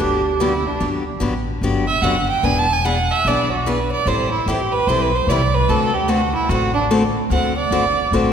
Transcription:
Already playing: D4
0.00 D2 D3 F#3 B3 D4 G4
0.40 D3 F#3 B3 D4 E4 G4
0.67 D4
0.80 G1 D3 F#3 B3 D4 G4
1.20 A1 D3 F#3 B3 D4 G4
1.61 G1 D3 F#3 B3 D4 G4
1.87 E5
2.02 F#1 D3 F#3 B3 D4 G4 F#5
2.29 G5
2.43 E1 E3 B3 D4 G#4 G#5
2.58 A5
2.73 G#5
2.85 E3 B3 D4 G#4 F#5
3.11 E5
3.25 B1 E3 B3 D4 G#4 D5
3.51 F#4
3.66 E3 B3 D4 G#4 B4
3.92 D5
4.06 A1 E3 G3 C4 E4 A4 C5
4.31 E4
4.46 A1 E3 G3 C4 E4 G4 A4
4.72 B4
4.87 B1 E3 G3 C4 E4 A4 C5
5.02 B4
5.15 C5
5.27 C2 E3 G3 C4 E4 A4 D5
5.54 B4
5.68 D2 D3 A3 C4 F#4 A4
5.94 G4
6.08 D3 A3 C4 F#4 A4
6.34 E4
6.49 A1 D3 A3 C4 F#4 A4
6.73 D4
6.91 D3 A3 C4 F#4 A4
7.30 D2 D3 A3 C4 F#4 A4 F#5
7.57 D5
7.71 G1 D3 A3 C4 F#4 A4
8.12 A1 D3 A3 C4 F#4 A4

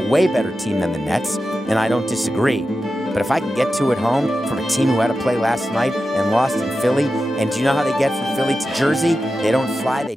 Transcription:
Already playing: A2 A3 C4 E4 A4 C5
0.13 A2 A3 C4 E4 A4
0.23 A4
0.35 A2 A3 C4 E4 A4
0.49 G3 A3 D4 A4
0.71 G3 A3 D4 A4
0.81 B4
0.93 G3 A3 D4 A4
1.07 G3 A3 D4 A4 C5
1.25 A4 D5
1.29 G3 A3 D4
1.39 D5
1.52 G3 A3 D4 A4
1.64 A3 C4 E4 A4 C5
1.86 A2 A3 C4 E4 A4
2.08 A3 C4 E4 A4
2.22 A2 A3 C4 E4 A4
2.44 A2 A3 C4 E4 A4
2.68 A2 A3 C4 E4 A4
2.81 G3 A3 D4 A4
3.04 G3 A3 D4 A4 C5
3.11 B4
3.23 G3 A4 B4
3.27 A3 D4 A4
3.39 G3 A3 D4 A4 C5
3.56 D5
3.63 G3 A3 D4 A4
3.70 D5
3.84 G3 A3 D4 A4 D5
3.97 A3 C4 E4 A4 C5
4.13 E5
4.21 A2 A3 C4 E4 A4
4.26 D5
4.42 A3 C4 E4 A4 E5
4.56 A2 A3 C4 E4 A4 C5
4.78 A2 A3 C4 E4 A4
4.86 A4
5.01 A2 A3 C4 E4 A4
5.14 G3 A3 D4 G4 A4
5.37 G3 A3 D4 A4
5.44 A4
5.58 G3 A3 D4 A4 E5
5.70 G3 A3 D4 A4 D5 E5
5.87 D5
5.95 G3 A3 D4 A4
6.02 D5
6.17 G3 A3 D4 A4
6.31 A3 C4 E4 A4 C5
6.46 D5
6.53 A2 A3 C4 E4 A4
6.59 E5
6.63 E5
6.74 A3 C4 E4 A4 D5
6.88 A2 A3 C4 E4 A4 C5
7.03 A4
7.11 A2 A3 C4 E4 A4
7.18 C5
7.34 A2 A3 C4 E4 A4
7.47 G3 A3 D4 A4 C5
7.70 G3 A3 D4 A4
7.77 D5
7.92 G3 A3 D4 A4 A5
8.06 G3 A3 D4 A4 G5
8.22 G5
8.28 G3 A3 D4 A4
8.35 G5
8.49 G3 A3 D4 A4
8.63 A3 C4 E4 A4 E5
8.79 F5
8.85 A2 A3 C4 E4 A4
8.93 G5
9.07 A3 C4 E4 A4 F5
9.21 A2 A3 C4 E4 A4 E5
9.33 C5 D5
9.39 C5
9.43 A2 A3 C4 E4 A4
9.49 E5
9.66 A2 A3 C4 E4 A4
9.79 G3 A3 D4 A4
10.02 G3 A3 D4 A4

